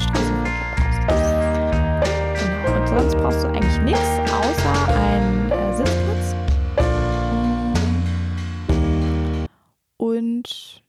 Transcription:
Already playing: fingered electric bass A#1, clean electric guitar F3 A#3 D4 F4, grand piano D5 A#5
0.13 grand piano D3 F3 A#3, clean electric guitar A#3, snare, closed hi-hat
0.45 clean electric guitar F4, closed hi-hat
0.77 fingered electric bass A#1, clean electric guitar A#3, kick, closed hi-hat
1.08 fingered electric bass D#2, clean electric guitar D#3, grand piano D#3 G3 A#3 G4 D#5, kick, closed hi-hat
1.41 clean electric guitar A#3, closed hi-hat
1.72 fingered electric bass D#2, clean electric guitar D#4, kick, closed hi-hat
2.02 clean electric guitar A#3, grand piano G4 D5, snare, closed hi-hat
2.35 clean electric guitar G4, snare, closed hi-hat
2.64 fingered electric bass A#1, clean electric guitar A#3, grand piano D#4 C5, closed hi-hat
2.96 fingered electric bass D#2, grand piano D#3 G3 A#3 D#4 A#4, clean electric guitar D#3, kick, closed hi-hat
3.30 clean electric guitar A#3, closed hi-hat
3.62 fingered electric bass D#2, clean electric guitar D#4, kick, closed hi-hat
3.93 clean electric guitar A#3, grand piano A#4 G5, snare
4.25 clean electric guitar G4, snare
4.42 snare
4.57 fingered electric bass F1, clean electric guitar A#3, snare
4.74 snare
4.88 fingered electric bass A#1, grand piano D3 F3 A#3 A#4 F5, kick, crash
5.21 ride
5.51 grand piano F4 D5, ride
5.83 fingered electric bass F2, grand piano F4 C5, snare, ride
6.16 ride
6.47 kick, ride
6.78 fingered electric bass A#1, grand piano D3 F3 A#3 F4 D5, kick, ride
7.12 ride
7.43 ride
7.74 fingered electric bass F2, snare, ride
8.05 ride
8.37 ride
8.68 fingered electric bass D#2, grand piano D#3 G3 A#3, kick, ride
9.01 ride
9.33 ride

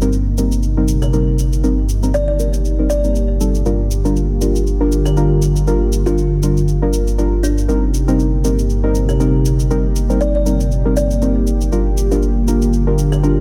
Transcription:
Already playing: detuned saw bass G1, analog synth pad C3 A#3 D#4 G4
0.01 synth stab G3 C4 D#4 A#4, shaker
0.13 shaker
0.38 synth stab G3 C4 D#4 A#4, shaker
0.52 shaker
0.63 shaker
0.77 synth stab G3 C4 D#4 A#4
0.88 shaker
1.02 kalimba A#4, shaker
1.13 synth stab G3 C4 D#4 A#4, shaker
1.39 shaker
1.53 shaker
1.64 synth stab G3 C4 D#4 A#4, shaker
1.89 shaker
2.03 synth stab G3 C4 D#4 A#4, shaker
2.14 kalimba D5, shaker
2.28 kalimba D5
2.39 synth stab G3 C4 D#4 A#4, shaker
2.53 shaker
2.65 shaker
2.79 synth stab G3 C4 D#4 A#4
2.90 kalimba D5, shaker
3.04 synth stab G3 C4 D#4 A#4, shaker
3.15 shaker
3.40 synth stab G3 C4 D#4 A4, shaker
3.55 shaker
3.66 detuned saw bass G1, analog synth pad D3 F4, synth stab G3 D4 F4 A#4, shaker
3.91 shaker
4.05 synth stab G3 D4 F4 A#4, shaker
4.16 shaker
4.41 synth stab G3 D4 F4 A#4, shaker
4.56 shaker
4.67 shaker
4.80 synth stab G3 D4 F4 A#4
4.92 shaker
5.05 kalimba A#4, shaker
5.17 synth stab G3 D4 F4 A#4, shaker
5.42 shaker
5.56 shaker
5.67 synth stab G3 D4 F4 A#4, shaker
5.93 shaker
6.06 synth stab G3 D4 F4 A#4, kalimba F4, shaker
6.18 shaker
6.43 synth stab G3 D4 F4 A#4, shaker
6.57 shaker
6.68 shaker
6.82 synth stab G3 D4 F4 A#4
6.93 shaker
7.07 shaker
7.18 synth stab G3 D4 F4 A#4, shaker
7.43 kalimba D4, shaker
7.58 shaker
7.68 detuned saw bass G1, analog synth pad C3 A#3 D#4 G4, synth stab G3 C4 D#4 A#4, shaker
7.94 shaker
8.08 synth stab G3 C4 D#4 A#4, shaker
8.19 shaker
8.44 synth stab G3 C4 D#4 A#4, shaker
8.59 shaker
8.70 shaker
8.83 synth stab G3 C4 D#4 A#4
8.95 shaker
9.09 kalimba A#4, shaker
9.20 synth stab G3 C4 D#4 A#4, shaker
9.45 shaker
9.60 shaker
9.70 synth stab G3 C4 D#4 A#4, shaker
9.96 shaker
10.10 synth stab G3 C4 D#4 A#4, shaker
10.21 kalimba D5, shaker
10.35 kalimba D5
10.46 synth stab G3 C4 D#4 A#4, shaker
10.60 shaker
10.71 shaker
10.85 synth stab G3 C4 D#4 A#4
10.97 kalimba D5, shaker
11.11 shaker
11.22 synth stab G3 C4 D#4 A#4, shaker
11.47 shaker
11.61 shaker
11.72 detuned saw bass G1, analog synth pad D3 F4, synth stab G3 D4 F4 A#4, shaker
11.97 shaker
12.11 synth stab G3 D4 F4 A#4, shaker
12.23 shaker
12.48 synth stab G3 D4 F4 A#4, shaker
12.62 shaker
12.73 shaker
12.87 synth stab G3 D4 F4 A#4
12.98 shaker
13.12 kalimba A#4, shaker
13.23 synth stab G3 D4 F4 A#4, shaker

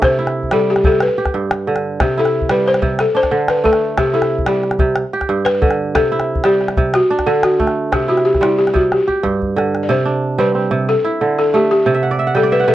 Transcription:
Already playing: kora A3 D4
0.02 kora C3, balafon C5, calabash thump, calabash click
0.19 kora E4
0.27 calabash click
0.43 calabash thump
0.51 kora G3, balafon A4, calabash click
0.60 calabash click
0.70 balafon G4
0.76 calabash click
0.84 kora C3, balafon A4, calabash thump
0.92 calabash click
1.00 balafon B4, calabash click
1.08 calabash click
1.18 kora G4
1.26 calabash thump, calabash click
1.34 kora G2, calabash click
1.51 calabash click
1.67 kora D3
1.76 calabash click
2.00 kora C3, balafon G4, calabash thump, calabash click
2.17 kora E4, balafon A4
2.25 calabash click
2.41 calabash thump
2.49 kora G3, balafon B4, calabash click
2.66 balafon C5, calabash click
2.74 calabash click
2.82 kora C3, calabash thump
2.99 balafon A4, calabash click
3.15 kora D4, balafon C5
3.23 calabash thump, calabash click
3.31 kora D3, calabash click
3.48 balafon B4, calabash click
3.57 calabash click
3.64 kora A3, balafon A4, calabash thump
3.73 calabash click
3.97 kora C3, balafon G4, calabash thump, calabash click
4.14 kora E4, balafon A4
4.22 calabash click
4.39 calabash thump
4.47 kora G3, balafon G4, calabash click
4.64 calabash click
4.71 calabash click
4.79 kora C3, calabash thump
4.96 calabash click
5.13 kora G4
5.21 calabash thump, calabash click
5.29 kora G2, calabash click
5.45 balafon B4, calabash click
5.55 calabash click
5.62 kora D3, calabash thump
5.71 calabash click
5.95 kora C3, balafon A4, calabash thump, calabash click
6.12 kora E4
6.20 calabash click
6.35 calabash thump
6.44 kora G3, balafon G4, calabash click
6.61 calabash click
6.68 calabash click
6.77 kora C3, calabash thump
6.94 balafon F#4, calabash click
7.10 kora D4
7.19 calabash thump, calabash click
7.26 kora D3, balafon A4, calabash click
7.43 balafon F#4, calabash click
7.52 calabash click
7.60 kora A3, calabash thump
7.67 calabash click
7.92 kora C3, balafon G4, calabash thump, calabash click
8.08 kora E4, balafon F#4
8.17 calabash click
8.25 balafon G4
8.34 calabash thump, calabash click
8.41 kora G3, balafon E4, calabash click
8.58 balafon G4, calabash click
8.67 calabash click
8.74 kora C3, balafon F#4, calabash thump
8.92 balafon G4, calabash click
9.07 kora G4, calabash thump
9.23 kora G2, calabash thump
9.42 calabash thump
9.56 kora D3, calabash click
9.75 calabash click
9.83 balafon D5
9.89 kora C3, balafon C5
10.05 kora D4
10.38 kora G3 C4, balafon B4
10.55 kora C4
10.71 kora C3
10.89 balafon A4
11.04 kora E4
11.21 kora D3
11.39 balafon A4
11.54 kora A3, balafon G4
11.71 balafon G4
11.86 kora C3
11.94 kora E5
12.03 kora F#5
12.11 kora D5
12.19 kora E5
12.27 kora F#5
12.35 kora G3 G5, balafon A4
12.43 kora D5
12.52 balafon B4, kora E5
12.60 balafon B4, kora F#5
12.68 kora C3 E5, balafon A4

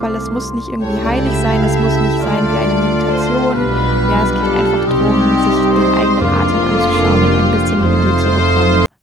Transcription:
Already playing: cello section C2, double bass section C2, bassoon A3, french horn section A3 F4, clarinet F4, violin section C5, oboe F5, flute D6
0.33 flute C6
0.81 double bass section C#2, cello section C#3, bassoon A3, french horn section A3 G4, clarinet E4, viola section E4, violin section C#5, oboe G5, flute A5
1.05 violin section D5
1.28 violin section E5
1.50 violin section F5
1.74 violin section E5
2.21 double bass section D2, cello section D3, french horn section A3 F4, viola section F4, clarinet F4, violin section D5, oboe F5
3.11 violin section C5
3.54 double bass section B1, cello section B2, bassoon G3, french horn section G3 F4, clarinet D4, viola section G4, violin section B4, flute B5
4.42 violin section A4
4.85 double bass section C2, cello section C3, french horn section G3 D#4, clarinet C4, violin section G4, oboe D#5, flute C6
5.74 violin section C5
6.19 double bass section F1, cello section F2, timpani F2, bassoon A#3, french horn section A#3 D4, violin section F4, clarinet F4, viola section A#4, oboe F5, flute D6
6.71 viola section A4
7.26 viola section G4
7.79 double bass section F1, cello section F2, french horn section A3 D#4, bassoon A3, viola section F4, violin section C5, flute D#6

